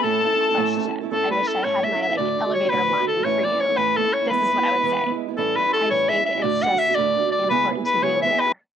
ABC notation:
X:1
M:6/8
L:1/16
Q:3/8=113
K:A
V:1 name="Tin whistle"
a8- a2 z2 | z12 | z12 | z12 |
z12 | z12 | z12 | z12 |]
V:2 name="Soprano saxophone"
A8- A2 z2 | A2 B2 A2 c2 e2 e2 | d4 c2 B4 A2 | c2 d2 c2 B2 A2 c2 |
B8- B2 z2 | A2 B2 A2 c2 e2 e2 | d2 f2 e2 d4 d2 | B2 z2 B2 c2 e2 B2 |]
V:3 name="Steel-string acoustic guitar"
[A,,A,CEA]2 [A,CEA] [CEA]2 [CEA] [A,,A,CEA]2 [A,CEA] [CEA]2 [CEA] | [A,,A,CEA]2 [A,CEA] [CEA]2 [CEA] [A,,A,CEA]2 [A,CEA] [CEA]2 [CEA] | [D,,A,,D,A,DF]2 [D,A,DF] [D,A,DF]2 [D,A,DF] [D,,A,,D,A,DF]2 [D,A,DF] [D,A,DF]2 [D,A,DF] | [A,,E,A,CE]2 [E,A,CE] [A,CE]2 [A,CE] [A,,E,A,CE]2 [E,A,CE] [A,CE]2 [A,CE] |
[E,G,B,E]2 [E,G,B,E] [G,B,E]2 [G,B,E] [E,G,B,E]2 [E,G,B,E] [G,B,E]2 [G,B,E] | [A,,E,=G,CE]2 [E,G,CE] [G,CE]2 [G,CE] [A,,E,G,CE]2 [E,G,CE] [G,CE]2 [G,CE] | [D,,A,,D,A,DF]2 [D,A,DF] [D,A,DF]2 [D,A,DF] [D,,A,,D,A,DF]2 [D,A,DF] [D,A,DF]2 [D,A,DF] | [C,G,B,EG]2 [G,B,EG] [B,EG]2 [B,EG] [C,G,B,EG]2 [G,B,EG] [B,EG]2 [EG] |]